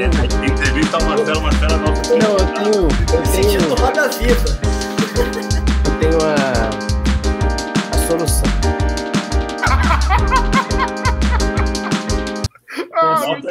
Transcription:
Already playing: grand piano G#3 C4 D#4 G4
0.04 sub bass C2
0.13 snare, closed hi-hat
0.22 kick
0.29 sub bass G#1, grand piano G#3 C4 D#4 G4, open hi-hat, tambourine
0.46 grand piano G#3 C4 D#4 G4, kick, closed hi-hat
0.57 tambourine
0.65 kick, snare, closed hi-hat, tambourine
0.74 snare
0.83 snare, closed hi-hat
0.91 tambourine
0.98 sub bass F1, grand piano G#3 C4 D#4 G4, closed hi-hat, tambourine
1.09 snare
1.17 snare, closed hi-hat
1.26 tambourine
1.34 kick, closed hi-hat, tambourine
1.43 sub bass C2
1.52 snare, closed hi-hat
1.68 sub bass C2, grand piano G#3 C4 D#4 G4, open hi-hat, tambourine
1.84 grand piano A#3 D4 D#4 G4, kick, closed hi-hat
1.95 tambourine
2.04 snare, closed hi-hat, tambourine
2.13 snare
2.21 snare, closed hi-hat
2.30 tambourine
2.36 sub bass C2, grand piano A#3 D4 D#4 G4, closed hi-hat, tambourine
2.47 snare
2.56 closed hi-hat
2.65 tambourine
2.73 closed hi-hat, tambourine
2.82 sub bass G1
2.90 snare, closed hi-hat
2.99 kick
3.07 sub bass D#2, grand piano A#3 D4 D#4 G4, open hi-hat, tambourine
3.23 grand piano A#3 D4 D#4 G4, kick, closed hi-hat
3.34 tambourine
3.42 kick, snare, closed hi-hat, tambourine
3.51 snare
3.60 snare, closed hi-hat
3.69 tambourine
3.75 sub bass C2, grand piano A#3 D4 D#4 G4, closed hi-hat, tambourine
3.86 snare
3.95 snare, closed hi-hat
4.03 tambourine
4.12 closed hi-hat, tambourine
4.21 sub bass G1
4.29 snare, closed hi-hat
4.38 tambourine
4.47 sub bass G1, open hi-hat, tambourine
4.62 grand piano G#3 C4 D#4 G4, kick, closed hi-hat, crash
4.73 tambourine
4.81 snare, closed hi-hat, tambourine
4.90 snare
4.99 snare, closed hi-hat
5.07 tambourine
5.14 sub bass F1, grand piano G#3 C4 D#4 G4, kick, closed hi-hat, tambourine
5.25 snare
5.33 closed hi-hat
5.42 tambourine
5.51 kick, closed hi-hat, tambourine
5.59 sub bass C2
5.68 snare, closed hi-hat
5.84 sub bass G#1, grand piano G#3 C4 D#4 G4, open hi-hat, tambourine
6.01 grand piano G#3 C4 D#4 G4, kick, closed hi-hat
6.11 tambourine
6.20 snare, closed hi-hat, tambourine
6.29 snare
6.37 snare, closed hi-hat
6.46 tambourine
6.53 sub bass F1, grand piano G#3 C4 D#4 G4, kick, closed hi-hat, tambourine
6.63 snare
6.72 snare, closed hi-hat
6.81 tambourine
6.89 kick, closed hi-hat, tambourine
6.98 sub bass C2
7.06 snare, closed hi-hat
7.15 kick
7.23 sub bass C2, grand piano G#3 C4 D#4 G4, open hi-hat, tambourine
7.40 grand piano A#3 D4 D#4 G4, kick, closed hi-hat
7.50 tambourine
7.58 snare, closed hi-hat, tambourine
7.67 snare
7.76 snare, closed hi-hat
7.84 tambourine
7.92 sub bass C2, grand piano A#3 D4 D#4 G4, kick, closed hi-hat, tambourine
8.02 snare
8.10 closed hi-hat
8.19 tambourine
8.28 kick, closed hi-hat, tambourine
8.37 sub bass G1
8.45 snare, closed hi-hat
8.62 sub bass D#2, grand piano A#3 D4 D#4 G4, open hi-hat, tambourine
8.78 grand piano A#3 D4 D#4 G4, kick, closed hi-hat
8.89 tambourine
8.97 snare, closed hi-hat, tambourine
9.06 snare
9.14 snare, closed hi-hat
9.23 tambourine
9.30 sub bass C2, grand piano A#3 D4 D#4 G4, kick, closed hi-hat, tambourine
9.41 snare
9.49 snare, closed hi-hat
9.58 tambourine
9.67 sub bass D#2, kick, closed hi-hat, tambourine
9.84 sub bass C2, snare, closed hi-hat
9.93 kick, tambourine
10.01 open hi-hat, tambourine
10.17 sub bass F1, grand piano G#3 C4 D#4 G4, kick, closed hi-hat
10.27 tambourine
10.36 snare, closed hi-hat, tambourine
10.45 snare
10.53 snare, closed hi-hat
10.62 tambourine
10.69 sub bass F1, grand piano G#3 C4 D#4 G4, kick, closed hi-hat, tambourine
10.79 snare
10.88 closed hi-hat
10.97 tambourine
11.05 kick, closed hi-hat, tambourine
11.14 sub bass C2
11.22 snare, closed hi-hat
11.39 sub bass G#1, grand piano G#3 C4 D#4 G4, open hi-hat, tambourine
11.56 grand piano G#3 C4 D#4 G4, kick, closed hi-hat
11.66 tambourine
11.75 snare, closed hi-hat, tambourine
11.84 snare
11.92 snare, closed hi-hat
12.01 tambourine
12.07 sub bass F1, grand piano G#3 C4 D#4 G4, kick, closed hi-hat, tambourine
12.18 snare
12.27 snare, closed hi-hat
12.36 tambourine

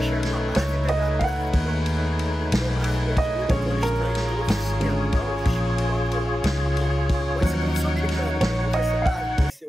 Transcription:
Already playing: fingered electric bass B1, grand piano D#3 A3 C#4, tonewheel organ A3 D#4 C#5, horn section D#4 A4 B4
0.23 snare, ride
0.55 fingered electric bass C#2, grand piano C#5, snare, ride
0.88 grand piano D#5, ride
1.19 grand piano F5, kick, ride
1.24 grand piano F#5
1.51 fingered electric bass D#2, horn section G#4, kick, ride
1.86 ride
2.19 ride
2.52 fingered electric bass B1, snare, ride
2.84 ride
3.17 grand piano D#5, kick, ride
3.48 fingered electric bass A#1, grand piano D3 G#3 C#4 C#5, horn section C#4 C#5, tonewheel organ F4 G#4 C#5, kick, ride
3.83 grand piano A#4, ride
4.15 snare, ride
4.47 fingered electric bass G#1, snare, ride
4.80 grand piano D3 G#3 C#4, ride
5.12 kick, ride
5.45 fingered electric bass A#1, kick, ride
5.78 ride
6.11 ride
6.44 fingered electric bass C#2, snare, ride
6.77 ride
7.09 kick, ride
7.41 fingered electric bass D#2, grand piano F3 F#3 C#4, horn section D#4 F#5, tonewheel organ D#4 C#5 F#5, kick, ride
7.76 ride
8.09 snare, ride
8.40 fingered electric bass A#1, grand piano C#5, snare, ride
8.73 grand piano D#5, ride
9.02 grand piano F5, kick
9.06 grand piano F#5, ride
9.38 fingered electric bass C#2, kick, ride

